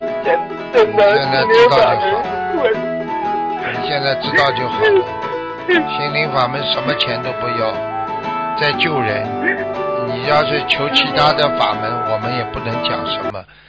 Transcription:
Already playing: E5
0.01 G#3 E4
0.06 B1 B2 G#3 E4 G#4
0.23 E2 B2 G#3 E4 G#4 G#5
0.32 G#3 E4 G#4
0.50 G#3 E4 G#4
0.57 B2 G#3 E4 G#4
0.73 E2 B2 G#3 E4 G#4 E5
0.82 G#3 E4 G#4
0.92 G#5
1.00 G#3 E4 G#4
1.07 B2 G#3 E4 G#4
1.23 F#2 C#3 F#3 A3 G#4 G#5
1.33 F#3 A3 G#4
1.41 B5
1.49 F#3 A3 G#4
1.58 C#2 C#3 F#3 A3 G#4
1.73 F#2 C#3 F#3 A3 G#4 A5
1.83 F#3 A3 G#4
1.91 G#5
2.01 F#3 A3 G#4
2.08 C#3 F#3 A3 G#4
2.17 G#5
2.23 F#2 C#3 F#3 A3 G#4 F#5
2.32 F#3 A3 G#4
2.50 F#3 A3 G#4
2.57 C#3 F#3 A3 G#4 E5
2.73 E2 B2 G#3 E4 G#4 E5
2.83 G#3 E4 G#4
3.00 G#3 E4 G#4
3.07 B1 B2 G#3 E4 A5
3.11 G#4
3.22 E2 B2 G#3 E4 G#5
3.26 G#4
3.33 G#3 E4 G#4
3.50 G#3 E4 G#4
3.57 B2 G#3 F#5
3.61 E4 G#4
3.73 E2 B2 G#3 E4 G#4 F#5
3.83 G#3 E4 G#4
4.00 G#3 E4 G#4
4.07 B2 G#3 E4 E5
4.12 G#4
4.22 A1 C#3 A3 E4 B4 A5
4.32 A3 E4 B4
4.48 A3 B4
4.57 E2 C#3 A3 E4 B4
4.72 A1 C#3 A3 E4 B4
4.82 A3 E4 B4
4.98 A3 B4
5.06 C#3 A3 E4 B4
5.22 A1 C#3 A3 E4 B4
5.32 A3 E4 B4
5.50 A3 E4 B4
5.58 C#3 A3 E4 B4
5.73 D2 D3 F#3 A3 A4 F#5
5.93 F#5
6.07 D2 D3 F#3 A3 A4 E5
6.23 D2 D3 F#3 A3 A4 F#5
6.57 D2 D3 F#3 A3 A4 E5
6.73 A1 D3 F#3 A3 A4 D5
7.07 E2 D3 F#3 A3 A4 E5
7.23 A1 C#3 A3 E4 A4 E5
7.57 A1 C#3 A3 E4 A4 C#5
7.73 A1 C#3 A3 E4 A4 E5
7.91 G5
8.07 A1 C#3 A3 E4 A4 A5
8.23 E2 C#3 A3 E4 A4 A5
8.57 D2 C#3 A3 E4 A4
8.73 G1 B2 D3 D4 G4 G5
8.92 G5
9.07 G1 B2 D3 D4 G4 E5
9.24 G1 B2 D3 D4 G4 F#5
9.58 G1 B2 D3 D4 G4 E5
9.73 D2 B2 D3 D4 G4 D5
10.07 E2 B2 D3 D4 G4 E5
10.23 A1 C#3 B3 E4 A4 E5
10.56 A1 C#3 B3 E4 A4 F#5
10.72 A1 C#3 B3 E4 A4 E5
10.91 G5
11.07 A1 C#3 B3 E4 A4 F#5
11.23 E2 C#3 B3 E4 A4 E5
11.57 A1 C#3 B3 E4 A4
11.72 A1 C#3 A3 E4 A4 F#5
11.91 F#5
12.06 A1 C#3 A3 E4 A4 E5
12.21 A1 C#3 A3 E4 A4 F#5
12.56 A1 C#3 A3 E4 A4
12.71 E2 C#3 A3 E4 A4 D5
13.06 A1 C#3 A3 E4 A4 E5
13.23 E1 B2 G3 E4 G4 E5

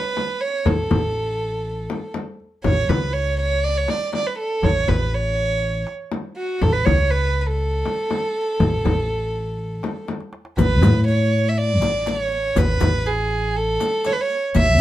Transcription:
Already playing: B4
0.17 darbuka tek, frame drum
0.41 C#5
0.65 A1 A4, darbuka dum, frame drum
0.90 A1, darbuka dum, frame drum
1.28 darbuka ka
1.90 darbuka tek, frame drum
2.14 darbuka tek, frame drum
2.40 darbuka ka
2.64 A1 C#5, frame drum, darbuka dum
2.89 C#2 B4, frame drum
3.13 C#5
3.41 C#5
3.64 D5
3.78 C#5
3.88 D5, darbuka tek, frame drum
4.13 D5, darbuka tek, frame drum
4.27 B4
4.39 A4
4.62 A1 C#5, darbuka dum, frame drum
4.87 A1 B4, darbuka dum, frame drum
5.15 C#5
5.87 darbuka tek
6.12 darbuka tek, frame drum
6.37 F#4
6.61 A1 A4, frame drum, darbuka dum
6.73 B4
6.85 C#2 C#5, frame drum, darbuka dum
7.11 B4
7.41 B4
7.47 A4
7.86 darbuka tek, frame drum
8.11 darbuka tek, frame drum
8.60 A1, darbuka dum, frame drum
8.72 darbuka ka
8.84 A1, darbuka dum, frame drum
9.22 darbuka ka
9.34 darbuka ka
9.59 darbuka ka
9.83 darbuka tek, frame drum
10.08 darbuka tek, frame drum
10.21 darbuka ka
10.33 darbuka tek
10.45 darbuka ka
10.57 A1 B4, riq, darbuka dum, frame drum
10.81 A2, riq, darbuka dum, frame drum
11.08 C#5, riq
11.32 darbuka ka
11.49 E5
11.58 D5
11.81 A1, riq, darbuka tek, frame drum
12.06 C#5, riq, darbuka tek, frame drum
12.32 riq
12.56 A1 B4, riq, darbuka dum, frame drum
12.80 A1, riq, darbuka dum, frame drum
13.06 G#4, riq
13.30 darbuka ka
13.57 A4
13.80 riq, darbuka tek, frame drum
14.04 C#5, riq, darbuka tek, frame drum
14.13 B4
14.21 C#5
14.30 riq
14.54 A1 E5, riq, darbuka dum, frame drum

